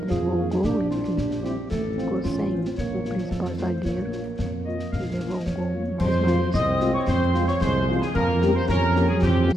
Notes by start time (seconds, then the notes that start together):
0.09 F2 F4 G#4, concert bass drum, snare
0.36 F3 A#3 F4 C#5
0.50 D#4, snare
0.64 A#1 D4 G4, concert bass drum, snare
0.89 G3 C4 E4 F4 C5, snare
1.04 snare
1.17 A#1 G4, concert bass drum, snare
1.31 snare
1.43 G3 C4 E4 G4 C5, snare
1.70 A1 A3 A4, concert bass drum, snare, crash
1.97 F3 C4 F4 C5, snare
2.23 A1 C#4 F4, concert bass drum, snare
2.51 F3 C4 F4 C5
2.65 C4, snare
2.77 A#1 A#3 C#5, concert bass drum, snare
3.04 F3 A#3 F4 C#5, snare
3.18 F3, snare
3.31 F2 A4, concert bass drum, snare
3.45 snare
3.58 F3 A3 F4 C5 D#5, snare
3.85 A#1 A#3 C#5, concert bass drum, snare
4.11 F3 A#3 F4 C#5, snare
4.39 F2 C#5, concert bass drum, snare
4.66 F3 A#3 F4 C#5 D#5
4.79 snare
4.92 A#1 F5, concert bass drum, snare
5.19 F3 A#3 F4 C#5
5.33 D#5
5.46 F2 C#5, concert bass drum, snare
5.73 F3 A#3 F4 C#5
6.00 F2 G#3 C5 C6, concert bass drum, crash
6.26 G#3 A#3 C4 F4, snare
6.54 C2 C4 D#5 D#6, concert bass drum, snare
6.80 G#3 C4 F4, snare
6.94 C#5 C#6
7.07 F2 C5 C6, concert bass drum, snare
7.34 G#3 C4 F4, snare
7.47 C#5 C#6, snare
7.60 C2 G#3 C5 C6, concert bass drum, snare
7.88 G#3 C4 F4
8.01 G#4 G#5, snare
8.14 F2 A#3 A#4 A#5, concert bass drum, crash
8.42 A#3 C#4 G4, snare
8.55 C5 C6
8.68 F2 C#4 A#4 A#5, concert bass drum, snare
8.95 A#3 C#4 G4, snare
9.08 G#4 G#5
9.21 F2 C4 G4 G5, concert bass drum, snare
9.47 A#3 C#4 G4, snare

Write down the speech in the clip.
levou o gol, enfim. Ficou sem o principal zagueiro e levou um gol mais uma vez com uma bagunça de, de, de